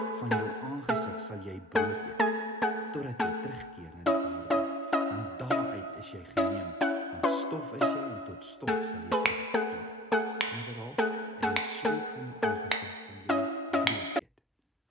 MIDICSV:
0, 0, Header, 1, 3, 480
1, 0, Start_track
1, 0, Tempo, 576923
1, 1461, Time_signature, 4, 2, 24, 8
1, 11810, End_track
2, 0, Start_track
2, 0, Title_t, "Synth pluck"
2, 0, Program_c, 0, 84
2, 0, Note_on_c, 0, 57, 80
2, 0, Note_on_c, 0, 68, 76
2, 0, Note_on_c, 0, 71, 92
2, 120, Note_off_c, 0, 57, 0
2, 122, Note_off_c, 0, 68, 0
2, 122, Note_off_c, 0, 71, 0
2, 258, Note_on_c, 0, 57, 83
2, 261, Note_on_c, 0, 68, 75
2, 262, Note_on_c, 0, 78, 87
2, 549, Note_off_c, 0, 57, 0
2, 550, Note_off_c, 0, 68, 0
2, 551, Note_off_c, 0, 78, 0
2, 738, Note_on_c, 0, 57, 80
2, 740, Note_on_c, 0, 68, 74
2, 742, Note_on_c, 0, 76, 89
2, 1173, Note_off_c, 0, 57, 0
2, 1174, Note_off_c, 0, 68, 0
2, 1175, Note_off_c, 0, 76, 0
2, 1458, Note_on_c, 0, 57, 82
2, 1460, Note_on_c, 0, 68, 78
2, 1462, Note_on_c, 0, 78, 92
2, 1676, Note_off_c, 0, 57, 0
2, 1677, Note_off_c, 0, 68, 0
2, 1678, Note_off_c, 0, 78, 0
2, 1826, Note_on_c, 0, 57, 82
2, 1828, Note_on_c, 0, 68, 76
2, 1829, Note_on_c, 0, 80, 91
2, 2040, Note_off_c, 0, 57, 0
2, 2041, Note_off_c, 0, 68, 0
2, 2042, Note_off_c, 0, 80, 0
2, 2179, Note_on_c, 0, 57, 80
2, 2181, Note_on_c, 0, 68, 71
2, 2183, Note_on_c, 0, 78, 87
2, 2469, Note_off_c, 0, 57, 0
2, 2470, Note_off_c, 0, 68, 0
2, 2472, Note_off_c, 0, 78, 0
2, 2659, Note_on_c, 0, 57, 79
2, 2661, Note_on_c, 0, 68, 76
2, 2663, Note_on_c, 0, 78, 91
2, 3093, Note_off_c, 0, 57, 0
2, 3094, Note_off_c, 0, 68, 0
2, 3095, Note_off_c, 0, 78, 0
2, 3379, Note_on_c, 0, 61, 85
2, 3381, Note_on_c, 0, 64, 78
2, 3383, Note_on_c, 0, 75, 92
2, 3596, Note_off_c, 0, 61, 0
2, 3597, Note_off_c, 0, 64, 0
2, 3599, Note_off_c, 0, 75, 0
2, 3747, Note_on_c, 0, 61, 80
2, 3748, Note_on_c, 0, 64, 76
2, 3751, Note_on_c, 0, 75, 89
2, 3961, Note_off_c, 0, 61, 0
2, 3962, Note_off_c, 0, 64, 0
2, 3963, Note_off_c, 0, 75, 0
2, 4099, Note_on_c, 0, 61, 82
2, 4101, Note_on_c, 0, 64, 73
2, 4103, Note_on_c, 0, 75, 91
2, 4389, Note_off_c, 0, 61, 0
2, 4391, Note_off_c, 0, 64, 0
2, 4392, Note_off_c, 0, 75, 0
2, 4580, Note_on_c, 0, 61, 80
2, 4582, Note_on_c, 0, 64, 76
2, 4584, Note_on_c, 0, 75, 91
2, 5013, Note_off_c, 0, 61, 0
2, 5014, Note_off_c, 0, 64, 0
2, 5015, Note_off_c, 0, 75, 0
2, 5299, Note_on_c, 0, 61, 86
2, 5300, Note_on_c, 0, 64, 78
2, 5302, Note_on_c, 0, 75, 93
2, 5516, Note_off_c, 0, 61, 0
2, 5517, Note_off_c, 0, 64, 0
2, 5518, Note_off_c, 0, 75, 0
2, 5665, Note_on_c, 0, 61, 81
2, 5667, Note_on_c, 0, 64, 74
2, 5670, Note_on_c, 0, 78, 90
2, 5880, Note_off_c, 0, 61, 0
2, 5881, Note_off_c, 0, 64, 0
2, 5882, Note_off_c, 0, 78, 0
2, 6019, Note_on_c, 0, 61, 84
2, 6021, Note_on_c, 0, 64, 76
2, 6023, Note_on_c, 0, 71, 89
2, 6310, Note_off_c, 0, 61, 0
2, 6310, Note_off_c, 0, 64, 0
2, 6312, Note_off_c, 0, 71, 0
2, 6498, Note_on_c, 0, 61, 82
2, 6500, Note_on_c, 0, 64, 75
2, 6503, Note_on_c, 0, 75, 92
2, 6933, Note_off_c, 0, 61, 0
2, 6934, Note_off_c, 0, 64, 0
2, 6935, Note_off_c, 0, 75, 0
2, 7217, Note_on_c, 0, 57, 86
2, 7220, Note_on_c, 0, 68, 77
2, 7222, Note_on_c, 0, 78, 89
2, 7436, Note_off_c, 0, 57, 0
2, 7437, Note_off_c, 0, 68, 0
2, 7438, Note_off_c, 0, 78, 0
2, 7584, Note_on_c, 0, 57, 82
2, 7587, Note_on_c, 0, 68, 78
2, 7589, Note_on_c, 0, 71, 95
2, 7800, Note_off_c, 0, 57, 0
2, 7801, Note_off_c, 0, 68, 0
2, 7802, Note_off_c, 0, 71, 0
2, 7938, Note_on_c, 0, 57, 77
2, 7940, Note_on_c, 0, 68, 75
2, 7942, Note_on_c, 0, 78, 87
2, 8229, Note_off_c, 0, 57, 0
2, 8230, Note_off_c, 0, 68, 0
2, 8231, Note_off_c, 0, 78, 0
2, 8418, Note_on_c, 0, 57, 84
2, 8420, Note_on_c, 0, 68, 71
2, 8422, Note_on_c, 0, 78, 93
2, 8852, Note_off_c, 0, 57, 0
2, 8853, Note_off_c, 0, 68, 0
2, 8855, Note_off_c, 0, 78, 0
2, 9138, Note_on_c, 0, 57, 83
2, 9141, Note_on_c, 0, 68, 80
2, 9143, Note_on_c, 0, 78, 96
2, 9356, Note_off_c, 0, 57, 0
2, 9357, Note_off_c, 0, 68, 0
2, 9358, Note_off_c, 0, 78, 0
2, 9506, Note_on_c, 0, 57, 87
2, 9508, Note_on_c, 0, 68, 76
2, 9510, Note_on_c, 0, 78, 93
2, 9721, Note_off_c, 0, 57, 0
2, 9722, Note_off_c, 0, 68, 0
2, 9723, Note_off_c, 0, 78, 0
2, 9858, Note_on_c, 0, 57, 81
2, 9860, Note_on_c, 0, 68, 76
2, 9863, Note_on_c, 0, 78, 91
2, 10149, Note_off_c, 0, 57, 0
2, 10150, Note_off_c, 0, 68, 0
2, 10151, Note_off_c, 0, 78, 0
2, 10338, Note_on_c, 0, 57, 78
2, 10340, Note_on_c, 0, 68, 77
2, 10342, Note_on_c, 0, 78, 91
2, 10772, Note_off_c, 0, 57, 0
2, 10773, Note_off_c, 0, 68, 0
2, 10775, Note_off_c, 0, 78, 0
2, 11058, Note_on_c, 0, 61, 87
2, 11060, Note_on_c, 0, 64, 75
2, 11062, Note_on_c, 0, 75, 92
2, 11276, Note_off_c, 0, 61, 0
2, 11277, Note_off_c, 0, 64, 0
2, 11278, Note_off_c, 0, 75, 0
2, 11426, Note_on_c, 0, 61, 85
2, 11428, Note_on_c, 0, 64, 73
2, 11430, Note_on_c, 0, 75, 91
2, 11641, Note_off_c, 0, 61, 0
2, 11642, Note_off_c, 0, 64, 0
2, 11643, Note_off_c, 0, 75, 0
2, 11780, Note_on_c, 0, 61, 83
2, 11781, Note_on_c, 0, 64, 78
2, 11784, Note_on_c, 0, 75, 89
2, 11810, Note_off_c, 0, 61, 0
2, 11810, Note_off_c, 0, 64, 0
2, 11810, Note_off_c, 0, 75, 0
2, 11810, End_track
3, 0, Start_track
3, 0, Title_t, "Drums"
3, 7702, Note_on_c, 9, 26, 112
3, 7785, Note_off_c, 9, 26, 0
3, 8660, Note_on_c, 9, 26, 104
3, 8743, Note_off_c, 9, 26, 0
3, 9622, Note_on_c, 9, 26, 116
3, 9705, Note_off_c, 9, 26, 0
3, 10579, Note_on_c, 9, 26, 106
3, 10662, Note_off_c, 9, 26, 0
3, 11541, Note_on_c, 9, 26, 107
3, 11624, Note_off_c, 9, 26, 0
3, 11810, End_track
0, 0, End_of_file